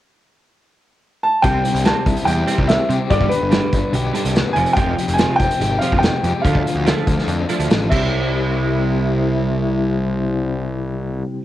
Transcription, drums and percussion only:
1.44 kick, closed hi-hat
1.65 closed hi-hat
1.75 closed hi-hat
1.85 snare, closed hi-hat
2.06 kick, closed hi-hat
2.16 closed hi-hat
2.27 closed hi-hat
2.47 closed hi-hat
2.58 kick
2.69 snare, closed hi-hat
2.90 closed hi-hat
3.10 kick, closed hi-hat
3.21 kick
3.31 closed hi-hat
3.52 snare, closed hi-hat
3.73 kick, closed hi-hat
3.94 closed hi-hat
4.15 closed hi-hat
4.25 closed hi-hat
4.36 snare, closed hi-hat
4.56 closed hi-hat
4.66 closed hi-hat
4.77 kick, closed hi-hat
4.99 closed hi-hat
5.08 closed hi-hat
5.18 snare, closed hi-hat
5.40 kick, closed hi-hat
5.51 closed hi-hat
5.61 closed hi-hat
5.81 closed hi-hat
5.92 kick
6.03 snare, closed hi-hat
6.24 closed hi-hat
6.45 kick, closed hi-hat
6.55 kick
6.67 closed hi-hat
6.87 snare, closed hi-hat
7.07 kick, closed hi-hat
7.19 snare
7.28 closed hi-hat
7.49 closed hi-hat
7.60 closed hi-hat
7.70 snare, closed hi-hat
7.92 kick, crash

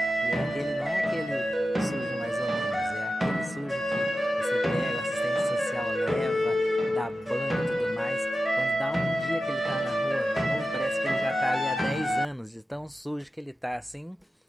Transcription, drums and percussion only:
0.33 frame drum
0.80 frame drum
1.03 frame drum
1.75 frame drum
2.24 frame drum
2.49 frame drum
3.21 frame drum
3.69 frame drum
3.92 frame drum
4.64 frame drum
5.12 frame drum
5.36 frame drum
6.07 frame drum
6.55 frame drum
6.78 frame drum
7.02 frame drum
7.26 frame drum
7.50 frame drum
8.94 frame drum
9.65 frame drum
10.36 frame drum
11.07 frame drum
11.79 frame drum
12.03 frame drum

